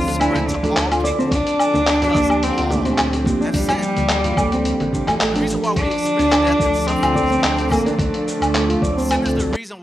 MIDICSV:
0, 0, Header, 1, 8, 480
1, 0, Start_track
1, 0, Key_signature, -1, "minor"
1, 0, Tempo, 555556
1, 1140, Time_signature, 4, 2, 24, 8
1, 8262, End_track
2, 0, Start_track
2, 0, Title_t, "Singing bowl"
2, 0, Program_c, 0, 14
2, 0, Note_on_c, 0, 72, 77
2, 4987, Note_off_c, 0, 72, 0
2, 8262, End_track
3, 0, Start_track
3, 0, Title_t, "Analog synth pad"
3, 0, Program_c, 1, 89
3, 0, Note_on_c, 1, 50, 83
3, 0, Note_on_c, 1, 53, 89
3, 0, Note_on_c, 1, 62, 69
3, 0, Note_on_c, 1, 69, 73
3, 1139, Note_off_c, 1, 50, 0
3, 1546, Note_on_c, 1, 67, 76
3, 1989, Note_off_c, 1, 62, 0
3, 2679, Note_off_c, 1, 69, 0
3, 4981, Note_on_c, 1, 50, 72
3, 5087, Note_on_c, 1, 62, 90
3, 5294, Note_on_c, 1, 69, 79
3, 6520, Note_off_c, 1, 67, 0
3, 8262, Note_off_c, 1, 50, 0
3, 8262, Note_off_c, 1, 53, 0
3, 8262, Note_off_c, 1, 62, 0
3, 8262, Note_off_c, 1, 69, 0
3, 8262, End_track
4, 0, Start_track
4, 0, Title_t, "Nylon-string guitar"
4, 0, Program_c, 2, 24
4, 66, Note_on_c, 2, 62, 89
4, 130, Note_off_c, 2, 62, 0
4, 178, Note_on_c, 2, 62, 104
4, 301, Note_off_c, 2, 62, 0
4, 788, Note_on_c, 2, 65, 79
4, 894, Note_off_c, 2, 65, 0
4, 899, Note_on_c, 2, 74, 99
4, 1014, Note_off_c, 2, 74, 0
4, 1025, Note_on_c, 2, 60, 102
4, 1138, Note_off_c, 2, 60, 0
4, 1504, Note_on_c, 2, 62, 101
4, 1569, Note_off_c, 2, 62, 0
4, 1616, Note_on_c, 2, 62, 107
4, 1739, Note_off_c, 2, 62, 0
4, 2224, Note_on_c, 2, 65, 84
4, 2332, Note_off_c, 2, 65, 0
4, 2335, Note_on_c, 2, 74, 105
4, 2453, Note_off_c, 2, 74, 0
4, 2462, Note_on_c, 2, 60, 110
4, 2932, Note_off_c, 2, 60, 0
4, 2943, Note_on_c, 2, 62, 105
4, 3009, Note_off_c, 2, 62, 0
4, 3055, Note_on_c, 2, 62, 108
4, 3179, Note_off_c, 2, 62, 0
4, 3666, Note_on_c, 2, 65, 82
4, 3773, Note_off_c, 2, 65, 0
4, 3778, Note_on_c, 2, 74, 106
4, 3894, Note_off_c, 2, 74, 0
4, 3906, Note_on_c, 2, 60, 91
4, 4259, Note_on_c, 2, 62, 77
4, 4374, Note_off_c, 2, 60, 0
4, 4381, Note_off_c, 2, 62, 0
4, 4387, Note_on_c, 2, 57, 74
4, 4488, Note_off_c, 2, 57, 0
4, 4498, Note_on_c, 2, 57, 84
4, 4620, Note_off_c, 2, 57, 0
4, 4626, Note_on_c, 2, 62, 82
4, 4690, Note_off_c, 2, 62, 0
4, 5347, Note_on_c, 2, 62, 99
4, 5411, Note_off_c, 2, 62, 0
4, 5459, Note_on_c, 2, 62, 103
4, 5581, Note_off_c, 2, 62, 0
4, 6068, Note_on_c, 2, 65, 75
4, 6174, Note_off_c, 2, 65, 0
4, 6180, Note_on_c, 2, 74, 111
4, 6295, Note_off_c, 2, 74, 0
4, 6307, Note_on_c, 2, 60, 100
4, 6774, Note_off_c, 2, 60, 0
4, 6789, Note_on_c, 2, 62, 101
4, 6852, Note_off_c, 2, 62, 0
4, 6901, Note_on_c, 2, 62, 105
4, 7022, Note_off_c, 2, 62, 0
4, 7508, Note_on_c, 2, 65, 82
4, 7614, Note_off_c, 2, 65, 0
4, 7620, Note_on_c, 2, 74, 100
4, 7735, Note_off_c, 2, 74, 0
4, 7749, Note_on_c, 2, 60, 88
4, 8215, Note_off_c, 2, 60, 0
4, 8229, Note_on_c, 2, 62, 97
4, 8262, Note_off_c, 2, 62, 0
4, 8262, End_track
5, 0, Start_track
5, 0, Title_t, "Cello"
5, 0, Program_c, 3, 42
5, 0, Note_on_c, 3, 65, 112
5, 172, Note_on_c, 3, 64, 95
5, 185, Note_off_c, 3, 65, 0
5, 415, Note_on_c, 3, 62, 81
5, 428, Note_off_c, 3, 64, 0
5, 897, Note_off_c, 3, 62, 0
5, 1135, Note_on_c, 3, 62, 123
5, 2103, Note_on_c, 3, 60, 103
5, 2116, Note_off_c, 3, 62, 0
5, 2335, Note_off_c, 3, 60, 0
5, 2340, Note_on_c, 3, 57, 80
5, 2786, Note_off_c, 3, 57, 0
5, 3053, Note_on_c, 3, 55, 127
5, 4461, Note_off_c, 3, 55, 0
5, 4979, Note_on_c, 3, 62, 123
5, 5935, Note_on_c, 3, 60, 116
5, 5948, Note_off_c, 3, 62, 0
5, 6659, Note_on_c, 3, 58, 93
5, 6672, Note_off_c, 3, 60, 0
5, 6890, Note_off_c, 3, 58, 0
5, 6895, Note_on_c, 3, 57, 93
5, 8262, Note_off_c, 3, 57, 0
5, 8262, End_track
6, 0, Start_track
6, 0, Title_t, "Synth keys"
6, 0, Program_c, 4, 88
6, 0, Note_on_c, 4, 53, 83
6, 0, Note_on_c, 4, 57, 70
6, 0, Note_on_c, 4, 62, 75
6, 0, Note_on_c, 4, 72, 94
6, 387, Note_off_c, 4, 53, 0
6, 389, Note_off_c, 4, 57, 0
6, 393, Note_off_c, 4, 62, 0
6, 396, Note_off_c, 4, 72, 0
6, 535, Note_on_c, 4, 53, 83
6, 540, Note_on_c, 4, 57, 70
6, 546, Note_on_c, 4, 62, 73
6, 553, Note_on_c, 4, 69, 89
6, 646, Note_off_c, 4, 53, 0
6, 649, Note_off_c, 4, 57, 0
6, 652, Note_off_c, 4, 62, 0
6, 655, Note_off_c, 4, 69, 0
6, 1847, Note_on_c, 4, 53, 83
6, 1852, Note_on_c, 4, 58, 79
6, 1859, Note_on_c, 4, 62, 73
6, 1864, Note_on_c, 4, 67, 89
6, 2306, Note_off_c, 4, 53, 0
6, 2309, Note_off_c, 4, 58, 0
6, 2312, Note_off_c, 4, 62, 0
6, 2315, Note_off_c, 4, 67, 0
6, 2325, Note_on_c, 4, 53, 90
6, 2331, Note_on_c, 4, 58, 88
6, 2337, Note_on_c, 4, 62, 84
6, 2343, Note_on_c, 4, 67, 92
6, 2430, Note_off_c, 4, 53, 0
6, 2433, Note_off_c, 4, 58, 0
6, 2436, Note_off_c, 4, 62, 0
6, 2438, Note_off_c, 4, 67, 0
6, 2455, Note_on_c, 4, 53, 75
6, 2462, Note_on_c, 4, 46, 75
6, 2467, Note_on_c, 4, 62, 71
6, 2472, Note_on_c, 4, 67, 86
6, 2786, Note_off_c, 4, 53, 0
6, 2790, Note_off_c, 4, 46, 0
6, 2792, Note_off_c, 4, 62, 0
6, 2795, Note_off_c, 4, 67, 0
6, 2798, Note_on_c, 4, 53, 108
6, 2810, Note_on_c, 4, 58, 95
6, 2821, Note_on_c, 4, 62, 96
6, 2831, Note_on_c, 4, 67, 109
6, 3742, Note_off_c, 4, 53, 0
6, 3748, Note_off_c, 4, 58, 0
6, 3753, Note_off_c, 4, 62, 0
6, 3759, Note_off_c, 4, 67, 0
6, 3767, Note_on_c, 4, 53, 87
6, 3773, Note_on_c, 4, 58, 78
6, 3779, Note_on_c, 4, 62, 78
6, 3785, Note_on_c, 4, 69, 98
6, 4227, Note_off_c, 4, 53, 0
6, 4229, Note_off_c, 4, 58, 0
6, 4232, Note_off_c, 4, 62, 0
6, 4236, Note_off_c, 4, 69, 0
6, 4617, Note_on_c, 4, 53, 87
6, 4629, Note_on_c, 4, 62, 81
6, 4634, Note_on_c, 4, 69, 102
6, 4961, Note_off_c, 4, 53, 0
6, 4967, Note_off_c, 4, 62, 0
6, 4969, Note_off_c, 4, 69, 0
6, 5690, Note_on_c, 4, 53, 82
6, 5695, Note_on_c, 4, 57, 70
6, 5701, Note_on_c, 4, 62, 73
6, 5706, Note_on_c, 4, 69, 85
6, 6148, Note_off_c, 4, 53, 0
6, 6150, Note_off_c, 4, 57, 0
6, 6153, Note_off_c, 4, 62, 0
6, 6156, Note_off_c, 4, 69, 0
6, 6173, Note_on_c, 4, 53, 88
6, 6179, Note_on_c, 4, 57, 80
6, 6184, Note_on_c, 4, 62, 80
6, 6191, Note_on_c, 4, 69, 100
6, 6274, Note_off_c, 4, 53, 0
6, 6277, Note_off_c, 4, 57, 0
6, 6279, Note_off_c, 4, 62, 0
6, 6283, Note_off_c, 4, 69, 0
6, 6300, Note_on_c, 4, 53, 73
6, 6306, Note_on_c, 4, 57, 72
6, 6311, Note_on_c, 4, 62, 72
6, 6317, Note_on_c, 4, 69, 82
6, 6629, Note_off_c, 4, 53, 0
6, 6632, Note_off_c, 4, 57, 0
6, 6634, Note_off_c, 4, 62, 0
6, 6637, Note_off_c, 4, 69, 0
6, 6643, Note_on_c, 4, 53, 103
6, 6653, Note_on_c, 4, 57, 97
6, 6665, Note_on_c, 4, 62, 95
6, 6677, Note_on_c, 4, 69, 106
6, 7584, Note_off_c, 4, 53, 0
6, 7590, Note_off_c, 4, 57, 0
6, 7596, Note_off_c, 4, 62, 0
6, 7602, Note_off_c, 4, 69, 0
6, 7611, Note_on_c, 4, 53, 86
6, 7617, Note_on_c, 4, 57, 77
6, 7622, Note_on_c, 4, 62, 73
6, 7629, Note_on_c, 4, 72, 84
6, 8068, Note_off_c, 4, 53, 0
6, 8071, Note_off_c, 4, 57, 0
6, 8074, Note_off_c, 4, 62, 0
6, 8077, Note_off_c, 4, 72, 0
6, 8221, Note_on_c, 4, 53, 83
6, 8228, Note_on_c, 4, 57, 77
6, 8232, Note_on_c, 4, 62, 73
6, 8262, Note_off_c, 4, 53, 0
6, 8262, Note_off_c, 4, 57, 0
6, 8262, Note_off_c, 4, 62, 0
6, 8262, End_track
7, 0, Start_track
7, 0, Title_t, "Sub bass"
7, 0, Program_c, 5, 38
7, 0, Note_on_c, 5, 38, 98
7, 247, Note_off_c, 5, 38, 0
7, 307, Note_on_c, 5, 38, 84
7, 607, Note_off_c, 5, 38, 0
7, 661, Note_on_c, 5, 38, 82
7, 969, Note_off_c, 5, 38, 0
7, 1135, Note_on_c, 5, 38, 98
7, 1228, Note_off_c, 5, 38, 0
7, 1507, Note_on_c, 5, 38, 91
7, 1807, Note_off_c, 5, 38, 0
7, 1856, Note_on_c, 5, 38, 98
7, 2166, Note_off_c, 5, 38, 0
7, 2230, Note_on_c, 5, 38, 89
7, 2529, Note_off_c, 5, 38, 0
7, 2580, Note_on_c, 5, 38, 81
7, 2888, Note_off_c, 5, 38, 0
7, 3056, Note_on_c, 5, 38, 99
7, 3149, Note_off_c, 5, 38, 0
7, 3430, Note_on_c, 5, 38, 90
7, 3729, Note_off_c, 5, 38, 0
7, 3777, Note_on_c, 5, 38, 102
7, 4087, Note_off_c, 5, 38, 0
7, 4149, Note_on_c, 5, 33, 101
7, 4448, Note_off_c, 5, 33, 0
7, 4502, Note_on_c, 5, 33, 103
7, 4810, Note_off_c, 5, 33, 0
7, 4978, Note_on_c, 5, 38, 101
7, 5070, Note_off_c, 5, 38, 0
7, 5348, Note_on_c, 5, 38, 89
7, 5648, Note_off_c, 5, 38, 0
7, 5700, Note_on_c, 5, 38, 99
7, 6008, Note_off_c, 5, 38, 0
7, 6068, Note_on_c, 5, 38, 86
7, 6368, Note_off_c, 5, 38, 0
7, 6421, Note_on_c, 5, 38, 86
7, 6729, Note_off_c, 5, 38, 0
7, 6900, Note_on_c, 5, 38, 99
7, 6991, Note_off_c, 5, 38, 0
7, 7266, Note_on_c, 5, 38, 88
7, 7567, Note_off_c, 5, 38, 0
7, 7619, Note_on_c, 5, 38, 99
7, 7928, Note_off_c, 5, 38, 0
7, 7991, Note_on_c, 5, 38, 85
7, 8262, Note_off_c, 5, 38, 0
7, 8262, End_track
8, 0, Start_track
8, 0, Title_t, "Drums"
8, 68, Note_on_c, 9, 60, 61
8, 69, Note_on_c, 9, 46, 31
8, 77, Note_on_c, 9, 82, 32
8, 154, Note_off_c, 9, 60, 0
8, 155, Note_off_c, 9, 46, 0
8, 163, Note_off_c, 9, 82, 0
8, 181, Note_on_c, 9, 46, 64
8, 181, Note_on_c, 9, 77, 83
8, 189, Note_on_c, 9, 82, 43
8, 267, Note_off_c, 9, 46, 0
8, 267, Note_off_c, 9, 77, 0
8, 275, Note_off_c, 9, 82, 0
8, 300, Note_on_c, 9, 63, 78
8, 308, Note_on_c, 9, 46, 46
8, 386, Note_off_c, 9, 63, 0
8, 394, Note_off_c, 9, 46, 0
8, 417, Note_on_c, 9, 36, 56
8, 420, Note_on_c, 9, 63, 64
8, 429, Note_on_c, 9, 82, 68
8, 503, Note_off_c, 9, 36, 0
8, 506, Note_off_c, 9, 63, 0
8, 516, Note_off_c, 9, 82, 0
8, 546, Note_on_c, 9, 64, 80
8, 550, Note_on_c, 9, 46, 34
8, 558, Note_on_c, 9, 82, 33
8, 633, Note_off_c, 9, 64, 0
8, 636, Note_off_c, 9, 46, 0
8, 644, Note_off_c, 9, 82, 0
8, 662, Note_on_c, 9, 39, 100
8, 662, Note_on_c, 9, 46, 65
8, 670, Note_on_c, 9, 82, 43
8, 749, Note_off_c, 9, 39, 0
8, 749, Note_off_c, 9, 46, 0
8, 757, Note_off_c, 9, 82, 0
8, 791, Note_on_c, 9, 46, 42
8, 791, Note_on_c, 9, 77, 79
8, 799, Note_on_c, 9, 82, 29
8, 877, Note_off_c, 9, 46, 0
8, 877, Note_off_c, 9, 77, 0
8, 885, Note_off_c, 9, 82, 0
8, 908, Note_on_c, 9, 82, 77
8, 995, Note_off_c, 9, 82, 0
8, 1037, Note_on_c, 9, 82, 31
8, 1123, Note_off_c, 9, 82, 0
8, 1136, Note_on_c, 9, 36, 117
8, 1140, Note_on_c, 9, 46, 74
8, 1148, Note_on_c, 9, 82, 45
8, 1222, Note_off_c, 9, 36, 0
8, 1226, Note_off_c, 9, 46, 0
8, 1234, Note_off_c, 9, 82, 0
8, 1268, Note_on_c, 9, 46, 49
8, 1276, Note_on_c, 9, 82, 30
8, 1354, Note_off_c, 9, 46, 0
8, 1362, Note_off_c, 9, 82, 0
8, 1378, Note_on_c, 9, 77, 78
8, 1386, Note_on_c, 9, 82, 66
8, 1464, Note_off_c, 9, 77, 0
8, 1472, Note_off_c, 9, 82, 0
8, 1500, Note_on_c, 9, 63, 70
8, 1513, Note_on_c, 9, 82, 32
8, 1587, Note_off_c, 9, 63, 0
8, 1599, Note_off_c, 9, 82, 0
8, 1617, Note_on_c, 9, 39, 98
8, 1617, Note_on_c, 9, 46, 69
8, 1625, Note_on_c, 9, 82, 44
8, 1703, Note_off_c, 9, 39, 0
8, 1703, Note_off_c, 9, 46, 0
8, 1711, Note_off_c, 9, 82, 0
8, 1745, Note_on_c, 9, 46, 47
8, 1745, Note_on_c, 9, 64, 71
8, 1753, Note_on_c, 9, 82, 28
8, 1831, Note_off_c, 9, 46, 0
8, 1831, Note_off_c, 9, 64, 0
8, 1839, Note_off_c, 9, 82, 0
8, 1856, Note_on_c, 9, 36, 104
8, 1857, Note_on_c, 9, 60, 57
8, 1866, Note_on_c, 9, 82, 75
8, 1942, Note_off_c, 9, 36, 0
8, 1944, Note_off_c, 9, 60, 0
8, 1952, Note_off_c, 9, 82, 0
8, 1983, Note_on_c, 9, 60, 69
8, 1986, Note_on_c, 9, 77, 83
8, 1994, Note_on_c, 9, 82, 33
8, 2069, Note_off_c, 9, 60, 0
8, 2072, Note_off_c, 9, 77, 0
8, 2080, Note_off_c, 9, 82, 0
8, 2097, Note_on_c, 9, 46, 73
8, 2105, Note_on_c, 9, 82, 41
8, 2183, Note_off_c, 9, 46, 0
8, 2191, Note_off_c, 9, 82, 0
8, 2226, Note_on_c, 9, 46, 48
8, 2313, Note_off_c, 9, 46, 0
8, 2336, Note_on_c, 9, 36, 54
8, 2337, Note_on_c, 9, 64, 93
8, 2338, Note_on_c, 9, 63, 66
8, 2345, Note_on_c, 9, 82, 72
8, 2422, Note_off_c, 9, 36, 0
8, 2423, Note_off_c, 9, 64, 0
8, 2425, Note_off_c, 9, 63, 0
8, 2431, Note_off_c, 9, 82, 0
8, 2465, Note_on_c, 9, 46, 33
8, 2468, Note_on_c, 9, 60, 76
8, 2473, Note_on_c, 9, 82, 31
8, 2551, Note_off_c, 9, 46, 0
8, 2555, Note_off_c, 9, 60, 0
8, 2559, Note_off_c, 9, 82, 0
8, 2577, Note_on_c, 9, 39, 94
8, 2577, Note_on_c, 9, 46, 68
8, 2577, Note_on_c, 9, 77, 79
8, 2585, Note_on_c, 9, 82, 41
8, 2663, Note_off_c, 9, 39, 0
8, 2663, Note_off_c, 9, 46, 0
8, 2663, Note_off_c, 9, 77, 0
8, 2671, Note_off_c, 9, 82, 0
8, 2705, Note_on_c, 9, 46, 45
8, 2706, Note_on_c, 9, 60, 54
8, 2713, Note_on_c, 9, 82, 28
8, 2792, Note_off_c, 9, 46, 0
8, 2792, Note_off_c, 9, 60, 0
8, 2800, Note_off_c, 9, 82, 0
8, 2810, Note_on_c, 9, 63, 69
8, 2817, Note_on_c, 9, 36, 96
8, 2826, Note_on_c, 9, 82, 74
8, 2897, Note_off_c, 9, 63, 0
8, 2903, Note_off_c, 9, 36, 0
8, 2912, Note_off_c, 9, 82, 0
8, 2952, Note_on_c, 9, 82, 31
8, 3039, Note_off_c, 9, 82, 0
8, 3057, Note_on_c, 9, 36, 124
8, 3057, Note_on_c, 9, 46, 72
8, 3065, Note_on_c, 9, 82, 42
8, 3143, Note_off_c, 9, 36, 0
8, 3144, Note_off_c, 9, 46, 0
8, 3152, Note_off_c, 9, 82, 0
8, 3183, Note_on_c, 9, 64, 88
8, 3185, Note_on_c, 9, 46, 49
8, 3185, Note_on_c, 9, 77, 85
8, 3193, Note_on_c, 9, 82, 29
8, 3270, Note_off_c, 9, 64, 0
8, 3272, Note_off_c, 9, 46, 0
8, 3272, Note_off_c, 9, 77, 0
8, 3280, Note_off_c, 9, 82, 0
8, 3304, Note_on_c, 9, 82, 70
8, 3391, Note_off_c, 9, 82, 0
8, 3427, Note_on_c, 9, 46, 35
8, 3427, Note_on_c, 9, 63, 63
8, 3435, Note_on_c, 9, 82, 33
8, 3513, Note_off_c, 9, 46, 0
8, 3513, Note_off_c, 9, 63, 0
8, 3521, Note_off_c, 9, 82, 0
8, 3537, Note_on_c, 9, 39, 93
8, 3537, Note_on_c, 9, 46, 74
8, 3545, Note_on_c, 9, 82, 43
8, 3624, Note_off_c, 9, 39, 0
8, 3624, Note_off_c, 9, 46, 0
8, 3632, Note_off_c, 9, 82, 0
8, 3666, Note_on_c, 9, 46, 49
8, 3667, Note_on_c, 9, 64, 71
8, 3674, Note_on_c, 9, 82, 30
8, 3752, Note_off_c, 9, 46, 0
8, 3753, Note_off_c, 9, 64, 0
8, 3760, Note_off_c, 9, 82, 0
8, 3777, Note_on_c, 9, 36, 113
8, 3777, Note_on_c, 9, 77, 84
8, 3783, Note_on_c, 9, 60, 54
8, 3785, Note_on_c, 9, 82, 79
8, 3863, Note_off_c, 9, 77, 0
8, 3864, Note_off_c, 9, 36, 0
8, 3870, Note_off_c, 9, 60, 0
8, 3871, Note_off_c, 9, 82, 0
8, 3906, Note_on_c, 9, 46, 36
8, 3907, Note_on_c, 9, 60, 73
8, 3914, Note_on_c, 9, 82, 31
8, 3993, Note_off_c, 9, 46, 0
8, 3993, Note_off_c, 9, 60, 0
8, 4001, Note_off_c, 9, 82, 0
8, 4019, Note_on_c, 9, 46, 71
8, 4027, Note_on_c, 9, 82, 42
8, 4105, Note_off_c, 9, 46, 0
8, 4113, Note_off_c, 9, 82, 0
8, 4148, Note_on_c, 9, 46, 50
8, 4150, Note_on_c, 9, 63, 78
8, 4156, Note_on_c, 9, 82, 33
8, 4235, Note_off_c, 9, 46, 0
8, 4237, Note_off_c, 9, 63, 0
8, 4243, Note_off_c, 9, 82, 0
8, 4257, Note_on_c, 9, 36, 58
8, 4263, Note_on_c, 9, 63, 67
8, 4268, Note_on_c, 9, 82, 69
8, 4344, Note_off_c, 9, 36, 0
8, 4350, Note_off_c, 9, 63, 0
8, 4354, Note_off_c, 9, 82, 0
8, 4390, Note_on_c, 9, 39, 31
8, 4390, Note_on_c, 9, 46, 36
8, 4390, Note_on_c, 9, 64, 84
8, 4390, Note_on_c, 9, 77, 89
8, 4398, Note_on_c, 9, 82, 34
8, 4476, Note_off_c, 9, 39, 0
8, 4476, Note_off_c, 9, 46, 0
8, 4476, Note_off_c, 9, 64, 0
8, 4476, Note_off_c, 9, 77, 0
8, 4484, Note_off_c, 9, 82, 0
8, 4500, Note_on_c, 9, 39, 105
8, 4500, Note_on_c, 9, 46, 73
8, 4508, Note_on_c, 9, 82, 43
8, 4587, Note_off_c, 9, 39, 0
8, 4587, Note_off_c, 9, 46, 0
8, 4595, Note_off_c, 9, 82, 0
8, 4627, Note_on_c, 9, 46, 48
8, 4636, Note_on_c, 9, 82, 29
8, 4714, Note_off_c, 9, 46, 0
8, 4722, Note_off_c, 9, 82, 0
8, 4749, Note_on_c, 9, 82, 76
8, 4835, Note_off_c, 9, 82, 0
8, 4869, Note_on_c, 9, 46, 33
8, 4877, Note_on_c, 9, 82, 33
8, 4956, Note_off_c, 9, 46, 0
8, 4964, Note_off_c, 9, 82, 0
8, 4978, Note_on_c, 9, 36, 123
8, 4980, Note_on_c, 9, 46, 73
8, 4988, Note_on_c, 9, 82, 36
8, 5065, Note_off_c, 9, 36, 0
8, 5067, Note_off_c, 9, 46, 0
8, 5075, Note_off_c, 9, 82, 0
8, 5109, Note_on_c, 9, 46, 48
8, 5195, Note_off_c, 9, 46, 0
8, 5230, Note_on_c, 9, 82, 77
8, 5316, Note_off_c, 9, 82, 0
8, 5351, Note_on_c, 9, 46, 34
8, 5359, Note_on_c, 9, 82, 44
8, 5437, Note_off_c, 9, 46, 0
8, 5445, Note_off_c, 9, 82, 0
8, 5464, Note_on_c, 9, 39, 103
8, 5464, Note_on_c, 9, 46, 69
8, 5464, Note_on_c, 9, 77, 73
8, 5472, Note_on_c, 9, 82, 31
8, 5550, Note_off_c, 9, 39, 0
8, 5550, Note_off_c, 9, 46, 0
8, 5550, Note_off_c, 9, 77, 0
8, 5558, Note_off_c, 9, 82, 0
8, 5590, Note_on_c, 9, 46, 45
8, 5676, Note_off_c, 9, 46, 0
8, 5699, Note_on_c, 9, 36, 107
8, 5709, Note_on_c, 9, 82, 80
8, 5786, Note_off_c, 9, 36, 0
8, 5796, Note_off_c, 9, 82, 0
8, 5838, Note_on_c, 9, 82, 44
8, 5925, Note_off_c, 9, 82, 0
8, 5942, Note_on_c, 9, 46, 68
8, 5950, Note_on_c, 9, 82, 32
8, 6028, Note_off_c, 9, 46, 0
8, 6036, Note_off_c, 9, 82, 0
8, 6073, Note_on_c, 9, 46, 46
8, 6073, Note_on_c, 9, 77, 81
8, 6159, Note_off_c, 9, 46, 0
8, 6159, Note_off_c, 9, 77, 0
8, 6180, Note_on_c, 9, 36, 63
8, 6193, Note_on_c, 9, 82, 75
8, 6266, Note_off_c, 9, 36, 0
8, 6279, Note_off_c, 9, 82, 0
8, 6322, Note_on_c, 9, 82, 47
8, 6408, Note_off_c, 9, 82, 0
8, 6426, Note_on_c, 9, 39, 104
8, 6426, Note_on_c, 9, 46, 67
8, 6434, Note_on_c, 9, 82, 32
8, 6512, Note_off_c, 9, 39, 0
8, 6512, Note_off_c, 9, 46, 0
8, 6520, Note_off_c, 9, 82, 0
8, 6552, Note_on_c, 9, 46, 46
8, 6639, Note_off_c, 9, 46, 0
8, 6660, Note_on_c, 9, 36, 108
8, 6665, Note_on_c, 9, 77, 81
8, 6673, Note_on_c, 9, 82, 83
8, 6746, Note_off_c, 9, 36, 0
8, 6751, Note_off_c, 9, 77, 0
8, 6759, Note_off_c, 9, 82, 0
8, 6793, Note_on_c, 9, 46, 33
8, 6801, Note_on_c, 9, 82, 45
8, 6880, Note_off_c, 9, 46, 0
8, 6888, Note_off_c, 9, 82, 0
8, 6900, Note_on_c, 9, 36, 127
8, 6906, Note_on_c, 9, 46, 69
8, 6914, Note_on_c, 9, 82, 35
8, 6986, Note_off_c, 9, 36, 0
8, 6992, Note_off_c, 9, 46, 0
8, 7000, Note_off_c, 9, 82, 0
8, 7034, Note_on_c, 9, 46, 46
8, 7120, Note_off_c, 9, 46, 0
8, 7155, Note_on_c, 9, 82, 80
8, 7242, Note_off_c, 9, 82, 0
8, 7276, Note_on_c, 9, 46, 35
8, 7276, Note_on_c, 9, 77, 74
8, 7284, Note_on_c, 9, 82, 45
8, 7362, Note_off_c, 9, 46, 0
8, 7362, Note_off_c, 9, 77, 0
8, 7370, Note_off_c, 9, 82, 0
8, 7388, Note_on_c, 9, 39, 95
8, 7388, Note_on_c, 9, 46, 63
8, 7396, Note_on_c, 9, 82, 34
8, 7474, Note_off_c, 9, 39, 0
8, 7474, Note_off_c, 9, 46, 0
8, 7482, Note_off_c, 9, 82, 0
8, 7517, Note_on_c, 9, 46, 44
8, 7603, Note_off_c, 9, 46, 0
8, 7620, Note_on_c, 9, 36, 110
8, 7637, Note_on_c, 9, 82, 82
8, 7706, Note_off_c, 9, 36, 0
8, 7723, Note_off_c, 9, 82, 0
8, 7764, Note_on_c, 9, 82, 46
8, 7851, Note_off_c, 9, 82, 0
8, 7867, Note_on_c, 9, 46, 69
8, 7867, Note_on_c, 9, 77, 74
8, 7875, Note_on_c, 9, 82, 33
8, 7954, Note_off_c, 9, 46, 0
8, 7954, Note_off_c, 9, 77, 0
8, 7962, Note_off_c, 9, 82, 0
8, 7995, Note_on_c, 9, 46, 50
8, 8082, Note_off_c, 9, 46, 0
8, 8100, Note_on_c, 9, 36, 60
8, 8114, Note_on_c, 9, 82, 78
8, 8186, Note_off_c, 9, 36, 0
8, 8200, Note_off_c, 9, 82, 0
8, 8262, End_track
0, 0, End_of_file